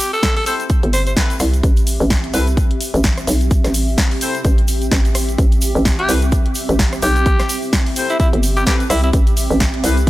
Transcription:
Already playing: C4 G4 E5
0.00 shaker
0.13 A4, shaker
0.23 kick, snare, closed hi-hat, shaker
0.36 A4, open hi-hat
0.46 C4 E4 A4 C5, open hi-hat, shaker
0.60 closed hi-hat, shaker
0.69 kick, closed hi-hat, shaker
0.83 G1, closed hi-hat
0.93 C5, open hi-hat, shaker
1.07 C5, closed hi-hat, shaker
1.17 C4 E4 A4 B4, kick, snare, closed hi-hat, shaker
1.30 closed hi-hat, shaker
1.40 C2, cross-stick, open hi-hat, shaker
1.54 closed hi-hat, shaker
1.63 A1, kick, closed hi-hat, shaker
1.77 closed hi-hat, shaker
1.87 open hi-hat, shaker
2.00 A1, shaker
2.10 kick, snare, closed hi-hat, shaker
2.24 closed hi-hat
2.34 C2 C4 E4 A4 B4, open hi-hat, shaker
2.47 closed hi-hat, shaker
2.57 kick, closed hi-hat, shaker
2.71 closed hi-hat
2.81 open hi-hat, shaker
2.94 A1, closed hi-hat, shaker
3.03 kick, snare, closed hi-hat, shaker
3.18 cross-stick, closed hi-hat, shaker
3.27 B1, open hi-hat, shaker
3.41 closed hi-hat, shaker
3.51 kick, closed hi-hat, shaker
3.64 A1, cross-stick, snare, closed hi-hat, shaker
3.74 open hi-hat, shaker
3.88 shaker
3.98 kick, snare, closed hi-hat, shaker
4.11 open hi-hat
4.21 C4 E4 A4 C5, open hi-hat, shaker
4.35 closed hi-hat, shaker
4.45 A1, kick, closed hi-hat, shaker
4.58 closed hi-hat
4.68 open hi-hat, shaker
4.82 closed hi-hat, shaker
4.91 A1, kick, snare, closed hi-hat, shaker
5.05 closed hi-hat, shaker
5.15 cross-stick, open hi-hat, shaker
5.29 closed hi-hat, shaker
5.38 A1, kick, closed hi-hat, shaker
5.52 closed hi-hat, shaker
5.61 open hi-hat, shaker
5.75 A1, shaker
5.85 kick, snare, closed hi-hat, shaker
5.99 G4, closed hi-hat
6.09 C2 C4 E4 A4 B4, open hi-hat, shaker
6.22 closed hi-hat, shaker
6.32 kick, closed hi-hat, shaker
6.46 closed hi-hat
6.55 open hi-hat, shaker
6.69 A1, closed hi-hat, shaker
6.79 kick, snare, closed hi-hat, shaker
6.93 cross-stick, closed hi-hat, shaker
7.02 B1 G4, open hi-hat, shaker
7.16 closed hi-hat, shaker
7.26 kick, closed hi-hat, shaker
7.39 cross-stick, snare, closed hi-hat, shaker
7.49 open hi-hat, shaker
7.62 shaker
7.73 kick, snare, closed hi-hat, shaker
7.86 open hi-hat
7.96 C4 E4 A4 C5, open hi-hat, shaker
8.09 E4, closed hi-hat, shaker
8.20 E4, kick, closed hi-hat, shaker
8.33 G1, closed hi-hat
8.43 open hi-hat, shaker
8.57 G4, closed hi-hat, shaker
8.67 C4 E4 G4 A4 B4, kick, snare, closed hi-hat, shaker
8.80 closed hi-hat, shaker
8.90 C2 E4, cross-stick, open hi-hat, shaker
9.03 E4, closed hi-hat, shaker
9.13 A1, kick, closed hi-hat, shaker
9.27 closed hi-hat, shaker
9.37 open hi-hat, shaker
9.50 A1, shaker
9.60 kick, snare, closed hi-hat, shaker
9.74 closed hi-hat
9.84 C2 C4 E4 A4 B4, open hi-hat, shaker
9.97 closed hi-hat, shaker

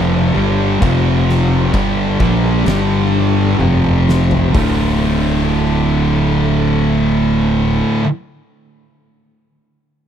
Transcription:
Already playing: F1 F2 C3 F3 G3 D4 A4
0.35 G1 G2 D3 G3
0.80 F1 F2 C3 F3 C4 G4, kick, crash
1.29 snare
1.72 G1 G2 D3 G3 D4 A4, kick, crash
2.19 A#1 A#2 F3 A#3, kick
2.66 G1 G2 D3 G3, snare, crash
3.58 F1 F2 C3 F3 C4 G4, high tom
3.84 mid tom
4.09 snare
4.31 floor tom
4.52 D1 D2 A2 D3 A3, kick, floor tom, open hi-hat
4.57 F4

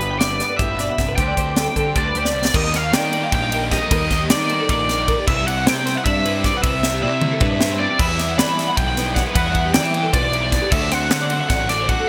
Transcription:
Already playing: G1 G2 G3 E4 G4 B4
0.00 B3 B4, closed hi-hat
0.11 G5
0.19 G3 D5 E5, snare, closed hi-hat
0.31 B4
0.40 B3 D5, snare, closed hi-hat
0.50 B4
0.57 G1 A2 G4 E5, kick, closed hi-hat
0.70 B4
0.78 B2 D5, snare, closed hi-hat
0.89 F#5
0.98 G1 C3 E5, kick, snare, closed hi-hat
1.08 B4
1.16 D2 D3 G3 C4 D4 C5 G5, kick, closed hi-hat
1.20 G4
1.28 D5
1.37 D2 C4 C5, kick, closed hi-hat
1.46 B4
1.56 G3 A4, snare, closed hi-hat
1.67 B4
1.76 D3 C4 A4, kick, closed hi-hat
1.86 G4
1.96 D2 D4 A4 D5, kick, closed hi-hat
2.06 B4
2.15 D2 G4 C5, closed hi-hat
2.25 D5, snare
2.34 C2 C5
2.44 D5, snare
2.54 D#2 D#3 G3 A#3 D#4 A#4 D#5, kick, crash
2.64 D#5
2.74 G3 A#3 D#4 D5 F5, snare, ride
2.84 F5
2.92 D#3 G3 A#3 D#4 D5 G5, snare, ride
3.03 D#5
3.13 D5, ride
3.23 F5
3.32 A#1 D#5 G5, kick, ride
3.42 F5
3.52 G3 A#3 D#4 A#4, ride
3.62 D5
3.71 D#3 G3 A#3 D#4 G4 D#5, kick, snare, ride
3.82 A#4
3.90 D#2 D#3 G3 A#3 D#4 A#4 D#5, kick, ride
4.02 D#5
4.10 G3 A#3 D#4 D#5, kick, snare, ride
4.21 G4
4.29 D#3 G3 A#3 D#4 D5, snare, ride
4.40 D#5
4.49 C5, ride
4.60 A4
4.69 A#1 A#4 D5, kick, ride
4.80 D5
4.88 G3 A#3 D#4 A#4, snare, ride
4.99 C5
5.08 D#3 G3 A#3 D#4 A#4, kick, ride
5.18 G4
5.27 C2 C3 G3 C4 E4 B4 E5, kick, crash
5.37 E5
5.47 G3 C4 E4 D5 F#5, ride
5.57 E5
5.66 C3 G3 C4 E4 C5 G5, snare, ride
5.76 D5
5.86 C5, snare, ride
5.95 E5 F#5
6.05 G2 D5 E5, kick, ride
6.16 E5
6.25 G3 C4 E4 B4, ride
6.34 D5
6.44 C3 G3 C4 E4 G4 D5, kick, snare, ride
6.53 B4 F#5
6.63 C2 C3 G3 C4 E4 B4 E5, kick, ride
6.73 E5
6.83 G3 C4 E4 E5, snare
6.93 G4
7.02 C3 G3 C4 E4 D5 E5
7.12 E5
7.21 C5, mid tom
7.32 A4
7.40 G2 B4, kick, mid tom
7.51 D5
7.60 G3 C4 E4 B4, snare
7.70 C5
7.79 C3 G3 C4 E4 B4 D5
7.90 G4
7.99 E2 E3 G3 B3 E4 B4 E5, kick, crash
8.09 E5
8.18 G3 B3 E4 D5, snare, ride
8.28 F#5
8.38 E3 G3 B3 E4 D5 B5, snare, ride
8.48 E5
8.58 D5, snare, ride
8.67 F#5
8.77 B1 E5 G5, kick, ride
8.88 F#5
8.97 G3 B3 E4 B4, snare, ride
9.06 D5
9.15 E3 G3 B3 E4 G4 F#5, kick, snare, ride
9.27 B4
9.35 E2 E3 G3 B3 E4 B4 F#5, kick, ride
9.46 E5
9.55 G3 B3 E4 E5, kick, ride
9.65 G4
9.74 E3 G3 B3 E4 D5 G5, snare, ride
9.85 E5
9.94 C5, ride
10.03 A4
10.13 B1 B4 D5, kick, ride
10.23 D5
10.32 G3 B3 E4 B4, ride
10.42 C5
10.51 E3 G3 B3 E4 B4, kick, snare, ride
10.62 G4
10.71 D2 D3 A3 C4 F#4 A4 E5, kick, crash
10.81 D5
10.91 A3 C4 F#4 C5 F#5, snare, ride
11.01 E5
11.11 D3 A3 C4 F#4 C5, snare, ride
11.21 D5
11.30 C5, ride
11.40 E5
11.49 A1 D5 F#5, kick, snare, ride
11.60 E5
11.68 A3 C4 F#4 A4 D5, snare, ride
11.80 C5
11.88 D3 A3 C4 F#4 F#5, kick, ride
12.00 A4

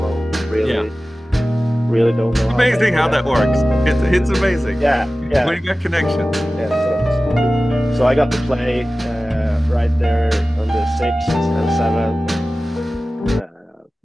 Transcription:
Already playing: D#2 D#3 G3 C4 F4 G4 A#4
0.33 brush sweep, snare, hi-hat pedal
1.32 A#2 G3 A#3 D#4, brush sweep, snare
2.05 C5
2.32 B1, brush sweep, snare, hi-hat pedal
2.72 D5
3.07 C5
3.33 C2 D#3 A#3 C4 G4, brush sweep, snare
3.39 D#5
3.71 C5
4.34 A#4, brush sweep, snare, hi-hat pedal
4.83 C5
5.33 F2, brush sweep, snare
5.96 D#3 A3
6.01 D3 G4 D5
6.33 brush sweep, snare, hi-hat pedal
6.71 D#5
6.99 B1
7.06 D5
7.26 D3 A#3
7.30 A#1 C4, brush sweep
7.37 A4 F5
7.71 D5
8.31 brush sweep, snare, hi-hat pedal
8.99 snare
9.30 D2, brush sweep
10.04 F5
10.31 brush sweep, snare, hi-hat pedal
10.69 G5
11.02 F5
11.27 E2 E3 A#3 D4 G4, brush sweep, snare
11.34 A5
11.63 F#5
11.68 G5
12.27 C5, brush sweep, snare, hi-hat pedal
12.76 A#4
12.94 muted upright bass stroke
13.20 G3 A#3
13.26 A1 C#4, brush sweep, snare
13.30 A4

